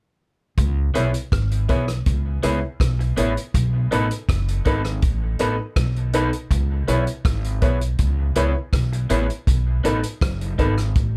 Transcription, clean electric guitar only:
0.94 1.10 B3 medium
0.94 1.10 E4 medium
0.94 1.10 G#4 medium
1.69 1.84 B3 medium
1.69 1.85 E4 medium
1.69 1.85 G#4 medium
2.43 2.58 B3 medium
2.43 2.59 E4 medium
2.43 2.59 G#4 medium
2.99 muted clean electric guitar stroke soft
3.17 3.32 B3 medium
3.17 3.33 E4 loud
3.17 3.33 G#4 loud
3.91 4.07 B3 medium
3.91 4.07 D#4 medium
3.91 4.07 A4 loud
4.65 4.81 B3 medium
4.65 4.81 D#4 medium
4.65 4.81 A4 medium
5.40 5.55 B3 medium
5.40 5.55 D#4 medium
5.40 5.56 A4 medium
6.14 6.29 B3 medium
6.14 6.29 D#4 loud
6.14 6.30 A4 loud
6.88 7.03 B3 medium
6.88 7.04 E4 medium
6.88 7.04 G#4 medium
7.62 7.77 B3 medium
7.62 7.78 E4 medium
7.62 7.78 G#4 medium
8.36 8.51 B3 medium
8.36 8.52 E4 loud
8.36 8.52 G#4 medium
8.93 muted clean electric guitar stroke soft
9.10 9.25 B3 medium
9.10 9.26 E4 medium
9.10 9.26 G#4 loud
9.84 9.99 B3 medium
9.84 10.00 D#4 medium
9.84 10.00 A4 medium
10.58 10.74 B3 medium
10.58 10.74 D#4 medium
10.58 10.74 A4 medium

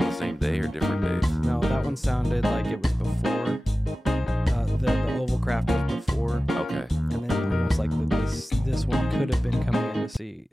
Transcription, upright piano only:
0.00 0.16 C#4 medium
0.00 0.16 F4 medium
0.00 0.17 A#4 loud
0.81 0.97 D#4 medium
0.81 0.97 G4 medium
0.81 0.98 A#4 medium
1.02 1.17 D#4 medium
1.02 1.18 G4 medium
1.02 1.18 A#4 medium
1.62 1.78 D#4 medium
1.62 1.79 G4 medium
1.62 1.79 A#4 loud
1.83 1.91 G4 soft
1.83 1.91 A#4 soft
2.43 2.59 D#4 medium
2.43 2.60 G#4 medium
2.43 2.60 C5 medium
3.25 3.41 D#4 loud
3.25 3.41 G#4 medium
3.25 3.41 C5 loud
4.05 4.22 D#4 medium
4.05 4.22 G#4 medium
4.05 4.22 C5 medium
4.26 4.42 D#4 medium
4.26 4.42 G#4 medium
4.26 4.42 C5 medium
4.87 5.03 D#4 medium
4.87 5.03 G#4 medium
4.87 5.03 C5 loud
5.08 5.16 G#4 soft
5.08 5.16 C5 soft
5.67 5.84 C#4 medium
5.67 5.84 F4 medium
5.67 5.84 A#4 medium
6.49 6.65 C#4 medium
6.49 6.65 F4 medium
6.49 6.65 A#4 medium
7.30 7.46 D#4 medium
7.30 7.46 G4 medium
7.30 7.46 A#4 medium
7.50 7.66 D#4 medium
7.50 7.66 G4 medium
7.50 7.67 A#4 medium
8.11 8.27 D#4 medium
8.11 8.28 G4 medium
8.11 8.28 A#4 loud
8.32 8.40 G4 soft
8.32 8.40 A#4 soft
8.92 9.08 D#4 medium
8.92 9.09 G#4 medium
8.92 9.09 C5 medium
9.73 9.89 D#4 loud
9.73 9.90 G#4 medium
9.73 9.90 C5 loud

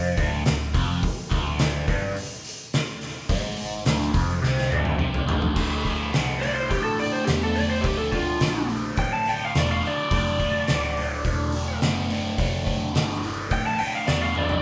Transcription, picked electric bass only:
0.00 0.14 F1 medium
0.18 0.44 D1 medium
0.47 0.73 D1 medium
0.75 1.01 F1 medium
1.31 1.84 D1 medium
1.89 2.15 G1 medium
3.30 3.83 G#1 medium
3.87 4.14 D1 medium
4.15 4.42 F1 medium
4.43 4.70 C2 medium
4.72 4.99 D1 medium
5.01 5.27 C2 medium
5.29 5.56 D1 medium
5.57 6.13 D2 medium
6.15 6.70 C2 medium
6.71 7.26 A1 medium
7.28 7.83 E2 medium
7.85 8.40 D2 medium
8.41 8.96 A#1 medium
8.98 9.53 A1 medium
9.55 9.81 E1 medium
9.84 muted picked electric bass stroke soft
10.11 10.67 F1 medium
10.69 11.24 D1 medium
11.25 11.80 E1 medium
11.82 12.37 F#1 medium
12.39 12.94 F1 medium
12.94 13.50 G1 medium
13.51 13.78 A1 medium
13.81 muted picked electric bass stroke soft
14.09 14.62 E2 medium

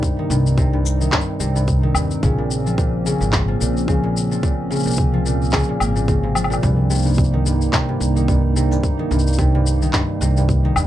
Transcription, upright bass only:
0.30 1.06 C2 loud
1.40 1.88 C2 medium
1.95 2.14 D#2 loud
2.23 3.12 A#1 loud
3.21 3.54 G#1 medium
3.60 4.77 A#1 medium
4.85 5.60 C2 medium
5.80 6.56 G#1 medium
6.63 7.67 C2 loud
8.00 8.77 C2 loud
9.11 9.87 C2 loud
10.21 10.69 C2 medium
10.76 10.87 D#2 loud

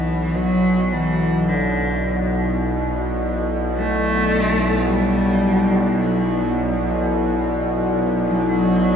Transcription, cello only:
0.00 0.36 E3 medium
0.35 0.94 F#3 medium
0.93 1.49 E3 medium
1.48 2.32 D3 medium
3.75 4.88 A3 medium
4.86 6.01 G3 medium
5.99 6.85 F#3 medium
8.27 8.96 F#3 medium

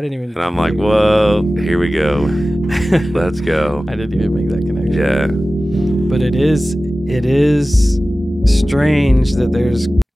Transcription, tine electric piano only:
0.53 1.01 C2 medium
0.53 1.02 D#3 medium
0.53 1.03 G3 medium
0.57 1.04 A#3 medium
0.57 1.04 D4 medium
0.57 1.05 F4 medium
1.24 1.85 C2 medium
1.24 1.86 D#3 medium
1.24 1.87 G3 medium
1.24 1.87 A#3 medium
1.30 1.88 D4 medium
1.30 1.89 F4 medium
2.11 3.36 C2 medium
2.11 3.36 D#3 medium
2.11 3.37 G3 medium
2.15 3.38 A#3 medium
2.15 3.38 D4 medium
2.15 3.39 F4 medium
4.13 4.61 C2 medium
4.13 4.61 D#3 medium
4.13 4.62 G3 medium
4.17 4.63 A#3 medium
4.17 4.63 D4 medium
4.17 4.64 F4 medium
4.83 5.44 C2 medium
4.83 5.44 D#3 medium
4.83 5.45 G3 medium
4.87 5.46 A#3 medium
4.87 5.46 D4 medium
4.87 5.47 G4 medium
5.72 6.95 C2 medium
5.72 6.96 D#3 medium
5.72 6.96 G3 medium
5.76 6.97 A#3 medium
5.76 6.98 D4 medium
5.76 6.98 F4 medium
7.72 8.19 D#2 medium
7.72 8.20 F#3 medium
7.72 8.21 G#3 medium
7.76 8.21 A#3 medium
7.76 8.22 C#4 medium
7.76 8.23 F4 medium
8.41 9.02 D#2 medium
8.41 9.03 F#3 medium
8.41 9.03 G#3 medium
8.45 9.04 A#3 medium
8.45 9.05 C#4 medium
8.45 9.05 G#4 medium
9.31 10.02 D#2 medium
9.31 10.02 F#3 medium
9.31 10.02 G#3 medium
9.35 10.02 A#3 medium
9.35 10.02 C#4 medium
9.35 10.02 F4 medium

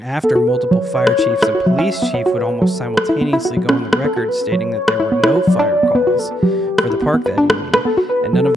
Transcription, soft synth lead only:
0.23 0.49 A4 medium
0.47 0.73 B4 medium
0.71 0.94 C#5 medium
0.95 1.68 C#5 loud
1.66 2.15 E5 loud
2.14 2.39 C#5 loud
2.38 2.63 B4 medium
2.62 3.57 A4 medium
4.04 4.30 A4 medium
4.28 4.54 B4 medium
4.52 4.75 C#5 medium
4.76 5.49 C#5 loud
5.47 5.97 D5 loud
5.95 6.20 B4 loud
6.19 6.44 A4 medium
6.43 7.38 G4 medium
7.85 7.96 A4 medium
8.09 8.31 B4 medium
8.33 8.55 A4 medium

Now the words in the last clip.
after multiple fire chiefs and police chief would almost simultaneously go on the record stating that there were no fire calls for the park that evening and none of